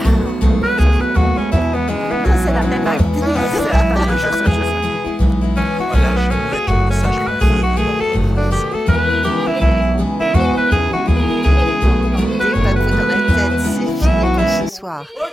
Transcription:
X:1
M:4/4
L:1/8
Q:"Swing" 1/4=163
K:E
V:1 name="Tenor saxophone"
z3 B G B F C | E B, G, B, F, E, F, E, | z =D B, D E =G B2 | G4 z2 C F |
C B, C G F C F B | G F G A z =D =G A | B2 =G E E2 z E | F B G F G2 G2- |
G2 z B c B3- | B3 z E F E z |]
V:2 name="Steel-string acoustic guitar"
[B,,D,A,B,F] [A,B,F] [B,,D,A,B,F] [A,B,F] [D,A,B,F] [A,B,F] [B,,D,A,B,F] [A,B,F] | [E,,B,,E,G,B,E] [E,G,B,E] [E,,B,,E,G,B,E] [E,G,B,E] [E,G,B,E] [E,G,B,E] [E,,B,,E,G,B,E] [E,G,B,E] | [E,,B,,E,G,B,E] [E,G,B,E] [E,,B,,E,G,B,E] [E,G,B,E] [E,G,B,E] [E,G,B,E] [E,,B,,E,G,B,E] [E,G,B,E] | [E,,B,,E,G,B,E] [E,G,B,E] [E,,B,,E,G,B,E] [E,G,B,E] [E,G,B,E] [E,G,B,E] [E,,B,,E,G,B,E] [E,G,B,E] |
[B,,D,A,B,F] [A,B,F] [B,,D,A,B,F] [A,B,F] [D,A,B,F] [A,B,F] [B,,D,A,B,F] [A,B,F] | [B,,D,A,B,F] [A,B,F] [B,,D,A,B,F] [A,B,F] [D,A,B,F] [A,B,F] [B,,D,A,B,F] [A,B,F] | [E,,B,,E,G,B,E] [E,G,B,E] [E,,B,,E,G,B,E] [E,G,B,E] [E,G,B,E] [E,G,B,E] [E,,B,,E,G,B,E] [E,G,B,E] | [E,,B,,E,G,B,E] [E,G,B,E] [E,,B,,E,G,B,E] [E,G,B,E] [E,G,B,E] [E,G,B,E] [E,,B,,E,G,B,E] [E,G,B,E] |
[B,,D,A,B,F] [A,B,F] [B,,D,A,B,F] [A,B,F] [D,A,B,F] [A,B,F] [B,,D,A,B,F] [A,B,F] | [E,,B,,E,G,B,E] [E,G,B,E] [E,,B,,E,G,B,E] [E,G,B,E] [E,G,B,E] [E,G,B,E] [E,,B,,E,G,B,E] [E,G,B,E] |]
V:3 name="Clean electric guitar" clef=bass
[B,,F,]2 [B,,G,] [B,,G,] [B,,F,]2 [B,,G,] [B,,G,] | [E,,B,,]2 [E,,C,] [E,,C,] [E,,B,,]2 [E,,C,] [E,,C,] | z8 | z8 |
z8 | z8 | [E,,B,,]2 [E,,C,] [E,,C,] [E,,B,,]2 [E,,C,] [E,,C,] | [E,,B,,]2 [E,,C,] [E,,C,] [E,,B,,]2 [E,,C,] [E,,C,] |
[B,,F,]2 [B,,G,] [B,,G,] [B,,F,]2 [B,,G,] [B,,G,] | [E,,B,,]2 [E,,C,] [E,,C,] [E,,B,,]2 [E,,C,] [E,,C,] |]
V:4 name="Upright bass" clef=bass
B,,, z B,,, z C,, z D,, z | E,,3 z B,,,3 z | E,,3 z B,,,3 z | E,,3 z B,,,3 z |
B,,,3 z F,,,3 z | B,,,3 z F,,,3 z | E,,3 z B,,,3 z | E,, z E,, z D,, z C,, z |
B,,,3 z F,,,3 z | E,,3 z B,,,3 z |]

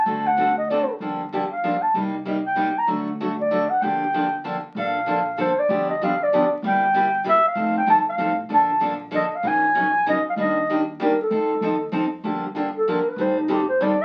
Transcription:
X:1
M:3/4
L:1/16
Q:"Swing" 1/4=192
K:Gm
V:1 name="Clarinet"
a2 ^f4 e2 d3 z | z6 f4 a2 | z6 g4 b2 | z6 d4 ^f2 |
g8 z4 | [K:Bb] f8 c2 d2- | d2 e2 f2 d4 z2 | g8 =e2 f2- |
f2 g2 a2 f4 z2 | a4- a/2 z3 z/2 e3/2 e/2 f2 | _a8 e2 f2 | e6 z2 B2 A2- |
A8 z4 | [K:Gm] z6 A2 B2 =B2 | c2 E2 G2 c2 d2 =e2 |]
V:2 name="Steel-string acoustic guitar"
[D,A,C^FA]2 z2 [D,A,CFA]2 z2 [D,A,CFA]2 z2 | [D,F,B,DG]2 z2 [D,F,B,DG]2 z2 [D,F,B,DG]2 z2 | [C,G,B,EG]2 z2 [C,G,B,EG]2 z2 [C,G,B,EG]2 z2 | [D,^F,A,D^F]2 z2 [D,F,A,DF]2 z2 [D,F,A,DF]2 z2 |
[D,F,B,DG]2 z2 [D,F,B,DG]2 z2 [D,F,B,DG]2 z2 | [K:Bb] [D,F,B,DA]2 z2 [D,F,B,DA]2 z2 [D,F,B,DA]2 z2 | [D,F,=B,DG]2 z2 [D,F,B,DG]2 z2 [D,F,B,DG]2 z2 | [C,G,B,=EG]2 z2 [C,G,B,EG]2 z2 [C,G,B,EG]2 z2 |
[F,CEA]2 z2 [F,CEA]2 z2 [F,CEA]2 z2 | [D,F,B,DA]2 z2 [D,F,B,DA]2 z2 [D,F,B,DA]2 z2 | [_D,_G,_DEB]2 z2 [D,G,DEB]2 z2 [D,G,DEB]2 z2 | [E,G,B,DG]2 z2 [E,G,B,DG]2 z2 [E,G,B,DG]2 z2 |
[F,CEA]2 z2 [F,CEA]2 z2 [F,CEA]2 z2 | [K:Gm] [D,F,B,DG]2 z2 [D,F,B,DG]2 z2 [D,F,B,DG]2 z2 | [E,G,CGA]2 z2 [E,G,CGA]2 z2 [E,G,CGA]2 z2 |]
V:3 name="Upright bass" clef=bass
D,,12 | G,,,12 | C,,12 | D,,12 |
G,,,12 | [K:Bb] B,,,12 | G,,,12 | G,,,12 |
F,,,4 G,,,4 A,,,4 | B,,,12 | B,,,12 | E,,12 |
F,,4 E,,4 F,,4 | [K:Gm] G,,,12 | A,,,12 |]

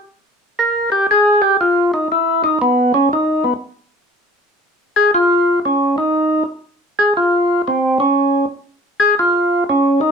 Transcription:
X:1
M:4/4
L:1/8
Q:"Swing" 1/4=119
K:Fm
V:1 name="Tonewheel organ"
z2 B G A G F E | =E _E =B, D E B, z2 | z3 A F2 D E- | E z2 A F2 C D- |
D z2 A F2 D E |]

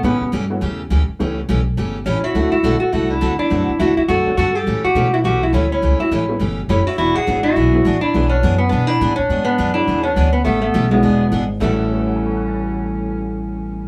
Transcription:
X:1
M:4/4
L:1/8
Q:"Swing" 1/4=207
K:Amix
V:1 name="Clarinet"
C2 z6 | z6 E F- | F F2 A F E2 E- | E2 F F A2 A A- |
A G2 F G F E E- | E F E2 z2 E F | F ^G2 F4 E- | E D2 C D E2 D- |
D D2 E2 D2 C | B, B,2 B,4 z | C8- | C8 |]
V:2 name="Hollow-body jazz guitar"
B,2 z6 | z6 C E- | E E2 F E D2 D- | D2 E E F2 F G- |
G F2 E F E C C- | C E C2 z2 C E | E F2 E4 D- | D C2 B, B, D2 C- |
C B,2 D2 C2 B, | A, A,2 ^G,4 z | A,8- | A,8 |]
V:3 name="Honky-tonk piano"
z8 | z8 | z8 | z8 |
z8 | z8 | z8 | z8 |
z8 | z8 | z2 [Acfac'f'a']6- | [Acfac'f'a']8 |]
V:4 name="Honky-tonk piano"
[A,B,CEG] z2 [A,B,CEF] z4 | [A,B,CEG] z6 z | [F,A,=CDE] z6 z | [F,A,=CDE] z4 [F,A,CDF] z2 |
z2 [G,A,B,CE]3 z3 | z3 [G,A,B,CE] z4 | z2 [F,^G,B,DE] z2 [F,G,B,DE] z2 | [F,^G,B,DE]3 z4 z |
z3 [F,^G,B,DE]3 z2 | z3 [F,^G,B,DE]3 z2 | [A,,E,G,B,CF]8- | [A,,E,G,B,CF]8 |]
V:5 name="Steel-string acoustic guitar"
[C,E,A,CG] z [C,E,A,CG] z [C,E,A,CG] z [C,E,A,CG] z | [C,E,A,CG] z [C,E,A,CG] z [C,E,A,CG] z [C,E,A,CG] z | [D,A,=CFA] z [D,A,CFA] z [D,A,CFA] z [D,A,CFA] z | [D,A,=CFA] z [D,A,CFA] z [D,A,CFA] z [D,A,CFA] z |
[C,E,A,CG] z [C,E,A,CG] z [C,E,A,CG] z [C,E,A,CG] z | [C,E,A,CG] z [C,E,A,CG] z [C,E,A,CG] z [C,E,A,CG] z | [E,B,D^G] z [E,B,DG] z [E,B,DG] z [E,B,DG] z | [E,B,D^G] z [E,B,DG] z [E,B,DG] z [E,B,DG] z |
[E,B,D^G] z [E,B,DG] z [E,B,DG] z [E,B,DG] z | [C,E,A,CG] z [C,E,A,CG] z [E,B,D^G] z [E,B,DG] z | [A,,E,G,CEA]8- | [A,,E,G,CEA]8 |]
V:6 name="Upright bass" clef=bass
A,, z G,,2 E,,2 D,, z | C,,2 B,,,2 G,,,2 A,,, z | D,, z B,,, z =C,,2 D,, z | F,, z E,, z F,, z G,,2 |
A,, z B,,2 B,,,2 D,,2 | C,, z A,,,2 G,,,2 F,,, z | E,,, z ^G,,,2 B,,,2 A,,, z | B,,,2 F,,2 B,,2 A,, z |
^G,,2 F,,2 E,,2 D,,2 | A,,,2 B,,,2 E,,,2 ^G,,,2 | A,,,8- | A,,,8 |]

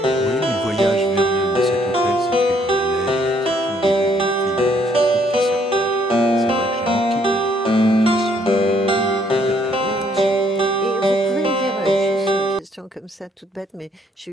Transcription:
X:1
M:4/4
L:1/8
Q:1/4=78
K:C
V:1 name="Harpsichord"
C, E G, G B,, F B, G | C, E G, G B,, D B, G | _B,, C _B, G A,, [Ff] G,, [Gf] | C, C G, G G, C G, G |]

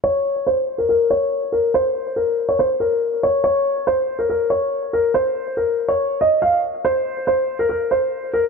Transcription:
X:1
M:4/4
L:1/16
Q:1/4=141
K:Bbm
V:1 name="Grand piano"
d4 c3 B B2 d4 B2 | c4 B3 d c2 B4 d2 | d4 c3 B B2 d4 B2 | c4 B3 d3 e2 f2 z2 |
c4 c3 B B2 c4 B2 |]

